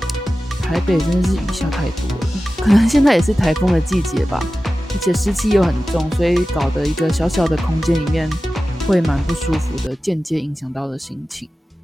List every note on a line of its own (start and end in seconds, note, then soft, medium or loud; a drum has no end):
0.02 0.18 B1 loud
0.02 0.10 B4 medium
0.02 open hi-hat loud
0.02 high woodblock medium
0.14 0.22 B4 medium
0.14 closed hi-hat medium
0.26 0.56 B1 loud
0.26 0.34 B3 medium
0.26 kick loud
0.26 closed hi-hat medium
0.26 ride medium
0.51 open hi-hat loud
0.51 high woodblock medium
0.63 0.71 B1 medium
0.63 0.71 F#4 medium
0.63 closed hi-hat medium
0.75 0.83 C#4 medium
0.75 kick loud
0.75 clap loud
0.75 closed hi-hat medium
0.75 ride medium
0.88 0.95 C#4 loud
1.00 1.26 A1 medium
1.00 1.11 E4 medium
1.00 open hi-hat loud
1.12 closed hi-hat medium
1.24 1.54 F#1 medium
1.24 1.29 B3 loud
1.24 kick loud
1.24 closed hi-hat medium
1.24 ride medium
1.37 clap soft
1.48 1.56 F#3 medium
1.48 open hi-hat loud
1.48 high woodblock medium
1.61 1.90 B1 medium
1.61 1.65 C#4 medium
1.61 closed hi-hat medium
1.73 1.80 B4 medium
1.73 clap loud
1.73 closed hi-hat medium
1.73 ride medium
1.97 2.13 B1 medium
1.97 open hi-hat loud
2.10 2.14 B2 medium
2.10 closed hi-hat medium
2.22 2.51 B1 loud
2.22 2.29 B3 medium
2.22 kick loud
2.22 closed hi-hat medium
2.22 crash medium
2.22 ride medium
2.46 open hi-hat loud
2.46 high woodblock medium
2.58 2.66 B1 medium
2.58 2.66 F#4 medium
2.58 closed hi-hat medium
2.70 2.78 C#4 medium
2.70 kick loud
2.70 clap loud
2.70 closed hi-hat medium
2.70 ride medium
2.83 2.90 B2 medium
2.95 3.03 A1 medium
2.95 3.06 E4 medium
2.95 open hi-hat loud
3.07 closed hi-hat medium
3.19 3.49 F#1 loud
3.19 3.24 B3 loud
3.19 kick loud
3.19 closed hi-hat medium
3.19 ride medium
3.43 3.51 B4 medium
3.43 open hi-hat loud
3.56 3.85 B1 medium
3.56 3.63 B4 medium
3.56 closed hi-hat medium
3.56 high woodblock medium
3.68 3.76 B3 medium
3.68 kick loud
3.68 clap loud
3.68 closed hi-hat medium
3.68 ride medium
3.92 4.08 B1 loud
3.92 open hi-hat loud
3.92 high woodblock medium
4.05 4.12 F#4 medium
4.05 closed hi-hat medium
4.17 4.46 B1 loud
4.17 4.24 C#4 medium
4.17 kick loud
4.17 closed hi-hat medium
4.17 ride medium
4.29 4.37 B2 medium
4.41 4.53 E4 medium
4.41 open hi-hat loud
4.41 high woodblock medium
4.53 4.61 B1 medium
4.53 closed hi-hat medium
4.65 4.70 B3 loud
4.65 kick loud
4.65 clap loud
4.65 closed hi-hat medium
4.65 ride medium
4.90 4.98 A1 medium
4.90 4.98 B4 medium
4.90 open hi-hat loud
5.02 5.10 B4 medium
5.02 closed hi-hat medium
5.14 5.44 F#1 loud
5.14 5.22 B3 medium
5.14 kick loud
5.14 closed hi-hat medium
5.14 ride medium
5.27 clap soft
5.39 open hi-hat loud
5.39 high woodblock medium
5.51 5.81 B1 medium
5.51 5.58 F#4 medium
5.51 closed hi-hat medium
5.63 5.71 C#4 medium
5.63 kick loud
5.63 clap loud
5.63 closed hi-hat medium
5.63 ride medium
5.75 5.83 B2 medium
5.87 6.03 B1 loud
5.87 5.99 E4 medium
5.87 open hi-hat loud
6.00 closed hi-hat medium
6.12 6.42 B1 loud
6.12 6.16 B3 loud
6.12 kick loud
6.12 closed hi-hat medium
6.12 ride medium
6.36 6.44 B4 medium
6.36 open hi-hat loud
6.36 high woodblock medium
6.49 6.56 B1 medium
6.49 6.56 B4 medium
6.49 closed hi-hat medium
6.61 6.68 B3 medium
6.61 kick loud
6.61 clap loud
6.61 closed hi-hat medium
6.61 ride medium
6.85 6.93 A1 medium
6.85 open hi-hat loud
6.97 7.05 F#4 medium
6.97 closed hi-hat medium
7.09 7.39 F#1 loud
7.09 7.17 C#4 medium
7.09 kick loud
7.09 closed hi-hat medium
7.09 ride medium
7.22 7.29 B2 medium
7.34 7.45 E4 medium
7.34 open hi-hat loud
7.46 7.76 B1 medium
7.46 closed hi-hat medium
7.46 high woodblock medium
7.58 7.63 B3 loud
7.58 kick loud
7.58 clap loud
7.58 closed hi-hat medium
7.58 ride medium
7.83 7.98 B1 loud
7.83 7.90 B4 medium
7.83 open hi-hat loud
7.83 high woodblock medium
7.95 8.02 B4 medium
7.95 closed hi-hat medium
8.07 8.37 B1 loud
8.07 8.15 B3 medium
8.07 kick loud
8.07 closed hi-hat soft
8.07 ride medium
8.31 open hi-hat loud
8.31 high woodblock medium
8.44 8.51 B1 medium
8.44 8.51 F#4 medium
8.44 closed hi-hat medium
8.56 8.63 C#4 medium
8.56 kick loud
8.56 clap loud
8.56 closed hi-hat soft
8.56 ride medium
8.68 8.76 B2 medium
8.80 8.88 A1 medium
8.80 8.92 E4 medium
8.80 open hi-hat loud
8.93 closed hi-hat medium
9.05 9.34 F#1 medium
9.05 9.09 B3 loud
9.05 kick loud
9.05 closed hi-hat soft
9.05 ride medium
9.17 kick medium
9.17 clap soft
9.29 9.37 B4 medium
9.29 open hi-hat loud
9.29 high woodblock medium
9.41 9.71 B1 medium
9.41 9.49 B4 medium
9.41 closed hi-hat medium
9.54 9.61 B3 medium
9.54 kick loud
9.54 clap loud
9.54 closed hi-hat medium
9.54 ride medium
9.78 9.87 B1 medium
9.78 open hi-hat loud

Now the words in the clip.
台北真的是雨下太多了，可能现在也是台风的季节吧，而且湿气又很重，所以搞得一个小小的空间里面会蛮不舒服的，间接影响到了心情。